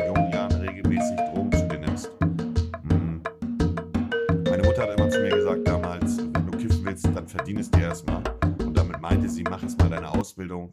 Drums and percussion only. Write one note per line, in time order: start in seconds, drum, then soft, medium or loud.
0.15 bombo rim loud
0.15 high conga soft
0.15 djembe bass medium
0.15 low conga medium
0.32 cowbell soft
0.32 djembe slap medium
0.32 high conga medium
0.32 shekere soft
0.50 bombo low loud
0.50 cowbell soft
0.50 shekere medium
0.67 bombo rim medium
0.67 djembe slap soft
0.84 cowbell soft
0.84 djembe tone medium
0.84 high conga medium
0.84 djembe bass medium
0.84 low conga medium
1.02 bombo rim soft
1.19 cowbell soft
1.36 djembe slap medium
1.36 high conga medium
1.53 bombo low medium
1.53 cowbell medium
1.53 low conga medium
1.53 djembe bass medium
1.53 shekere medium
1.70 bombo rim medium
1.70 cowbell soft
1.87 bombo rim soft
1.87 djembe slap medium
1.87 djembe tone medium
1.87 high conga medium
2.04 cowbell soft
2.21 bombo rim medium
2.21 high conga soft
2.21 low conga medium
2.21 djembe bass medium
2.39 cowbell soft
2.39 djembe slap medium
2.39 high conga medium
2.39 shekere soft
2.56 bombo low medium
2.56 cowbell soft
2.56 shekere medium
2.74 bombo rim medium
2.74 djembe slap soft
2.90 cowbell soft
2.90 djembe slap medium
2.90 high conga medium
2.90 djembe tone medium
2.90 low conga medium
2.90 djembe bass medium
3.08 bombo rim soft
3.25 bombo rim medium
3.25 cowbell soft
3.42 djembe slap medium
3.42 high conga medium
3.60 bombo low medium
3.60 cowbell medium
3.60 low conga medium
3.60 djembe bass medium
3.60 shekere medium
3.77 bombo rim medium
3.77 cowbell soft
3.94 bombo rim soft
3.94 djembe slap medium
3.94 djembe tone medium
3.94 high conga medium
4.12 cowbell soft
4.29 bombo rim medium
4.29 high conga soft
4.29 low conga medium
4.29 djembe bass medium
4.46 cowbell soft
4.46 djembe slap medium
4.46 high conga medium
4.46 shekere soft
4.63 bombo low loud
4.63 cowbell soft
4.63 shekere medium
4.81 bombo rim medium
4.81 djembe slap soft
4.98 cowbell soft
4.98 high conga medium
4.98 djembe tone medium
4.98 low conga medium
4.98 djembe bass medium
5.16 bombo rim soft
5.32 bombo rim medium
5.32 cowbell soft
5.50 djembe slap soft
5.50 high conga medium
5.66 bombo low medium
5.66 cowbell medium
5.66 low conga medium
5.66 djembe bass medium
5.66 shekere medium
5.83 bombo rim medium
5.83 cowbell soft
6.01 djembe slap medium
6.01 djembe tone medium
6.01 high conga medium
6.18 cowbell soft
6.18 shekere soft
6.35 bombo rim loud
6.35 low conga medium
6.35 djembe bass medium
6.53 bombo rim soft
6.53 cowbell soft
6.53 djembe slap medium
6.53 high conga medium
6.70 bombo low loud
6.70 cowbell soft
6.70 shekere medium
6.87 bombo rim medium
6.87 djembe slap soft
7.04 cowbell soft
7.04 djembe slap medium
7.04 high conga medium
7.04 djembe tone medium
7.04 low conga medium
7.04 djembe bass medium
7.39 bombo rim loud
7.39 cowbell soft
7.39 djembe slap soft
7.56 bombo rim soft
7.56 djembe slap medium
7.56 high conga medium
7.73 bombo low loud
7.73 cowbell medium
7.73 djembe slap loud
7.73 low conga medium
7.73 djembe bass medium
7.73 shekere medium
7.91 bombo rim medium
7.91 cowbell soft
8.08 bombo rim soft
8.08 djembe slap medium
8.08 djembe tone medium
8.08 high conga medium
8.08 djembe tone medium
8.25 cowbell medium
8.25 djembe slap loud
8.42 bombo rim loud
8.42 high conga soft
8.42 djembe bass medium
8.42 low conga medium
8.60 cowbell soft
8.60 djembe slap medium
8.60 djembe tone medium
8.60 high conga medium
8.60 shekere soft
8.77 bombo low loud
8.77 cowbell soft
8.77 djembe slap loud
8.77 shekere medium
8.94 bombo rim medium
8.94 djembe slap soft
9.11 cowbell soft
9.11 djembe slap medium
9.11 djembe tone medium
9.11 high conga medium
9.11 djembe bass medium
9.28 bombo rim soft
9.46 bombo rim loud
9.46 cowbell soft
9.63 djembe slap medium
9.63 high conga medium
9.80 bombo low loud
9.80 cowbell medium
9.80 djembe slap loud
9.80 djembe bass medium
9.80 low conga medium
9.80 shekere medium
9.97 bombo rim medium
9.97 cowbell soft
10.14 bombo rim soft
10.14 djembe slap medium
10.14 high conga medium
10.14 djembe tone medium